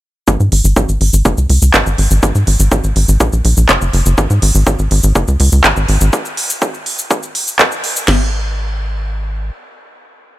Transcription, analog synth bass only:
0.28 0.37 G#1 loud
0.40 0.49 G#2 medium
0.52 0.62 G#1 medium
0.64 0.74 G#1 medium
0.76 0.86 G#1 loud
0.89 0.98 G#1 medium
1.01 1.10 G#1 medium
1.13 1.22 G#1 medium
1.25 1.35 F#1 medium
1.38 1.47 C#2 medium
1.50 1.59 C#2 medium
1.62 1.71 C#2 medium
1.74 1.84 G#1 loud
1.86 1.96 G#1 medium
1.98 2.08 G#1 medium
2.11 2.20 G#1 medium
2.23 2.32 G#1 loud
2.35 2.44 G#2 medium
2.47 2.57 G#1 medium
2.60 2.69 G#1 medium
2.72 2.81 G#1 loud
2.84 2.93 G#1 medium
2.96 3.05 G#1 medium
3.08 3.18 G#1 medium
3.20 3.30 A#1 medium
3.33 3.42 A#1 medium
3.45 3.54 A#1 medium
3.57 3.66 A#1 medium
3.69 3.79 F#1 loud
3.82 3.91 F#1 medium
3.93 4.03 F#1 medium
4.06 4.15 F#1 medium
4.18 4.27 G#1 loud
4.30 4.40 G#2 medium
4.42 4.52 G#1 medium
4.55 4.64 G#1 medium
4.67 4.76 G#1 loud
4.79 4.88 G#1 medium
4.91 5.01 G#1 medium
5.04 5.13 G#1 medium
5.15 5.25 F#1 loud
5.28 5.37 C#2 medium
5.40 5.49 C#2 medium
5.52 5.62 C#2 medium
5.64 5.74 G#1 loud
5.77 5.86 G#1 medium
5.89 5.98 G#1 medium
6.01 6.10 G#1 medium
8.08 9.51 G#1 medium

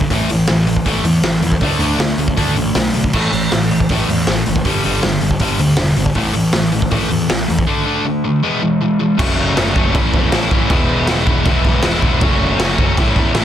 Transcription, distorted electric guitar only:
0.11 0.29 A2 medium
0.11 0.29 E3 medium
0.11 0.29 A3 loud
0.30 0.47 A2 medium
0.30 0.47 E3 medium
0.49 0.66 A2 medium
0.49 0.66 E3 medium
0.67 0.84 A2 medium
0.67 0.84 E3 medium
0.85 1.03 A2 medium
0.85 1.04 E3 medium
0.85 1.04 A3 loud
1.04 1.22 A2 medium
1.04 1.22 E3 medium
1.23 1.41 A2 medium
1.23 1.41 E3 medium
1.43 1.60 A2 medium
1.43 1.60 E3 medium
1.62 1.80 D3 medium
1.62 1.80 A3 medium
1.62 1.80 D4 medium
1.81 1.98 D3 loud
1.81 1.99 A3 loud
1.81 2.00 D4 loud
1.99 2.16 D3 medium
1.99 2.17 A3 medium
2.19 2.36 D3 medium
2.19 2.36 A3 medium
2.37 2.55 D3 medium
2.37 2.56 A3 medium
2.37 2.56 D4 loud
2.57 2.74 D3 medium
2.57 2.74 A3 medium
2.76 2.93 D3 medium
2.76 2.93 A3 medium
2.94 3.11 D3 medium
2.94 3.12 A3 medium
3.13 3.31 A2 medium
3.13 3.31 E3 medium
3.13 3.32 A3 medium
3.32 3.49 A2 medium
3.32 3.49 E3 medium
3.51 3.68 A2 medium
3.51 3.69 E3 medium
3.72 3.88 A2 medium
3.72 3.88 E3 medium
3.91 4.08 A2 medium
3.91 4.08 E3 loud
3.91 4.09 A3 loud
4.10 4.26 A2 medium
4.10 4.26 E3 medium
4.28 4.45 A2 medium
4.28 4.45 E3 medium
4.47 4.63 A2 medium
4.47 4.64 E3 medium
4.65 4.83 G2 medium
4.65 4.83 D3 medium
4.65 4.83 G3 medium
4.84 5.02 G2 medium
4.84 5.02 D3 loud
4.84 5.02 G3 medium
5.03 5.20 G2 medium
5.03 5.20 D3 medium
5.22 5.39 G2 medium
5.22 5.39 D3 medium
5.41 5.58 G2 medium
5.41 5.58 D3 loud
5.41 5.59 G3 medium
5.59 5.76 G2 medium
5.59 5.77 D3 medium
5.77 5.95 G2 medium
5.77 5.95 D3 medium
5.97 6.14 G2 medium
5.97 6.15 D3 medium
6.16 6.33 A2 medium
6.16 6.34 E3 medium
6.16 6.34 A3 medium
6.34 6.52 A2 medium
6.34 6.52 E3 medium
6.54 6.71 A2 medium
6.54 6.71 E3 medium
6.72 6.90 A2 medium
6.72 6.90 E3 medium
6.91 7.09 A2 medium
6.91 7.09 E3 medium
6.91 7.10 A3 loud
7.10 7.27 A2 medium
7.10 7.28 E3 medium
7.29 7.46 A2 medium
7.29 7.47 E3 medium
7.48 7.65 A2 medium
7.48 7.66 E3 medium
7.67 7.85 D3 medium
7.67 7.85 A3 medium
7.67 7.85 D4 medium
7.86 8.04 D3 medium
7.86 8.04 A3 loud
7.86 8.05 D4 loud
8.06 8.23 D3 medium
8.06 8.23 A3 medium
8.24 8.41 D3 medium
8.24 8.42 A3 medium
8.43 8.61 E3 medium
8.43 8.61 G#3 medium
8.43 8.62 B3 loud
8.63 8.79 E3 medium
8.63 8.80 G#3 medium
8.81 8.98 E3 medium
8.81 8.98 G#3 medium
9.00 9.17 E3 medium
9.00 9.17 G#3 medium
9.18 9.55 F#2 loud
9.18 9.55 C#3 loud
9.18 9.56 F#3 medium
9.18 9.56 A3 loud
9.18 9.56 C#4 loud
9.56 9.74 F#2 medium
9.56 9.75 C#3 medium
9.56 9.74 F#3 medium
9.56 9.75 A3 medium
9.56 9.76 C#4 medium
9.75 9.93 F#2 medium
9.75 9.93 C#3 medium
9.75 9.93 F#3 loud
9.75 9.93 A3 loud
9.75 9.94 C#4 medium
9.94 10.30 A2 medium
9.94 10.31 E3 loud
9.94 10.32 A3 loud
9.94 10.32 C#4 loud
9.94 10.32 E4 loud
10.32 10.49 A2 medium
10.32 10.50 E3 medium
10.32 10.51 A3 medium
10.32 10.51 C#4 medium
10.32 10.51 E4 loud
10.50 10.68 A2 medium
10.50 10.67 E3 medium
10.50 10.69 A3 medium
10.50 10.69 C#4 medium
10.50 10.69 E4 loud
10.68 11.07 E3 medium
10.68 11.07 G#3 medium
10.68 11.08 B3 medium
10.68 11.08 E4 medium
11.08 11.25 E3 medium
11.08 11.26 G#3 loud
11.08 11.26 B3 medium
11.08 11.27 E4 medium
11.27 11.44 E3 loud
11.27 11.44 G#3 loud
11.27 11.45 B3 loud
11.27 11.45 E4 loud
11.46 11.83 E3 loud
11.46 11.83 G#3 loud
11.46 11.84 B3 loud
11.46 11.84 E4 medium
11.84 12.02 E3 medium
11.84 12.02 G#3 medium
11.84 12.03 B3 medium
11.84 12.03 E4 loud
12.03 12.20 E3 medium
12.03 12.20 G#3 loud
12.03 12.21 B3 medium
12.03 12.21 E4 loud
12.22 12.59 F#3 medium
12.22 12.59 A3 medium
12.22 12.60 C#4 loud
12.22 12.61 F#4 loud
12.60 12.77 F#3 medium
12.60 12.77 A3 medium
12.60 12.78 C#4 medium
12.60 12.78 F#4 medium
12.79 12.96 F#3 loud
12.79 12.96 A3 medium
12.79 12.96 C#4 loud
12.79 12.96 F#4 loud
12.97 13.35 A2 medium
12.97 13.34 E3 medium
12.97 13.36 A3 loud
12.97 13.35 C#4 loud
12.97 13.36 E4 loud
13.35 13.44 A2 medium
13.35 13.44 E3 medium
13.35 13.44 A3 loud
13.35 13.44 C#4 medium
13.35 13.44 E4 loud

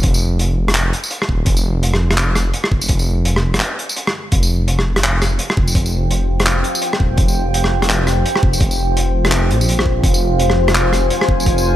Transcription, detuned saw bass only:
0.04 0.92 F1 loud
1.29 1.46 D#1 medium
1.47 2.53 F1 loud
2.72 2.88 F1 medium
2.89 3.61 F1 loud
4.32 5.39 F1 loud
5.57 5.74 F1 medium
5.75 6.63 F1 loud
7.00 7.17 D#1 medium
7.18 8.24 F1 loud
8.43 8.60 F1 medium
8.61 9.52 F1 loud
9.50 10.03 A#1 medium
10.04 11.10 F1 loud
11.29 11.45 F1 medium
11.47 11.75 F1 loud

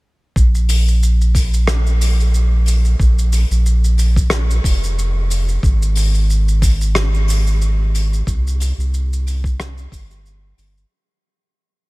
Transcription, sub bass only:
0.36 2.95 A#1 medium
3.00 3.45 A#1 loud
3.51 4.60 A#1 medium
4.64 5.58 F1 medium
5.63 8.22 G#1 loud
8.27 8.72 C2 loud
8.78 9.87 C2 loud
9.92 10.53 G1 medium
10.58 10.85 G1 loud

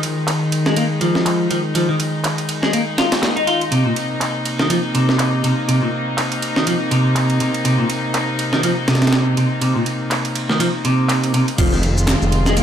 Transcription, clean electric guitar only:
0.66 0.76 G#3 medium
0.77 0.84 A#3 medium
1.01 1.49 F3 medium
1.50 1.58 F3 medium
1.75 1.87 F3 medium
1.89 1.95 D#3 medium
2.62 2.73 G#3 medium
2.73 2.81 A#3 medium
2.98 3.11 F4 medium
3.36 3.46 D#4 medium
3.47 3.61 F4 medium
3.72 3.84 C3 loud
3.86 3.91 A#2 medium
4.60 4.69 D#3 medium
4.70 4.77 F3 medium
4.95 5.43 C3 medium
5.44 5.51 C3 medium
5.68 5.81 C3 loud
5.82 5.88 A#2 medium
6.56 6.67 D#3 medium
6.67 6.75 F3 medium
6.91 7.40 C3 medium
7.41 7.48 C3 medium
7.65 7.77 C3 loud
7.79 7.85 A#2 medium
8.53 8.63 D#3 medium
8.64 8.71 F3 medium
8.88 9.36 C3 loud
9.37 9.45 C3 medium
9.62 9.74 C3 medium
9.76 9.81 A#2 medium
10.49 10.59 D#3 medium
10.60 10.68 F3 medium
10.85 11.33 C3 loud
11.34 11.42 C3 medium
11.59 11.71 F3 loud
11.73 11.78 D#3 medium
12.47 12.57 G#3 medium
12.57 12.63 A#3 medium

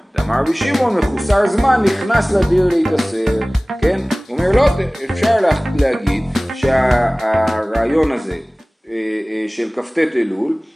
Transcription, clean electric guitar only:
0.18 0.29 A#3 medium
0.46 muted clean electric guitar stroke soft
0.61 0.71 C4 medium
0.74 muted clean electric guitar stroke soft
1.02 1.13 D4 medium
1.17 1.27 C4 medium
1.30 muted clean electric guitar stroke soft
1.45 1.55 A#3 medium
1.58 1.69 A#3 medium
1.86 muted clean electric guitar stroke soft
2.01 2.11 C4 medium
2.14 2.25 D4 medium
2.42 2.53 A#3 medium
2.70 muted clean electric guitar stroke soft
2.85 2.95 C4 medium
2.98 muted clean electric guitar stroke soft
3.27 3.38 D4 medium
3.41 3.51 C4 medium
3.54 muted clean electric guitar stroke soft
3.70 3.79 A#3 medium
3.83 3.94 A#3 medium
4.11 4.21 D4 medium
4.39 muted clean electric guitar stroke soft
4.53 4.63 C4 medium
4.67 4.78 F4 medium
4.95 muted clean electric guitar stroke soft
5.09 5.19 C4 medium
5.23 muted clean electric guitar stroke soft
5.51 5.62 D4 medium
5.66 5.75 C4 medium
5.79 muted clean electric guitar stroke soft
5.94 6.03 A#3 medium
6.07 6.18 A#3 medium
6.35 muted clean electric guitar stroke soft
6.50 6.59 C4 medium
6.63 6.74 D4 medium
6.91 7.02 A#3 medium
7.19 muted clean electric guitar stroke soft
7.34 7.43 C4 medium
7.47 muted clean electric guitar stroke soft
7.75 7.86 D4 medium
7.90 7.99 C4 medium
8.03 muted clean electric guitar stroke soft
8.17 8.27 A#3 medium
8.31 8.42 A#3 medium
8.59 8.70 D4 medium
8.87 muted clean electric guitar stroke soft
9.02 9.11 C4 medium

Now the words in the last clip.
דאמר רבי שמעון מחוסר זמן נכנס לדיר להתעשר. כן? הוא אומר לא, אפשר להגיד שהרעיון הזה אה, אה, של כ"ט אלול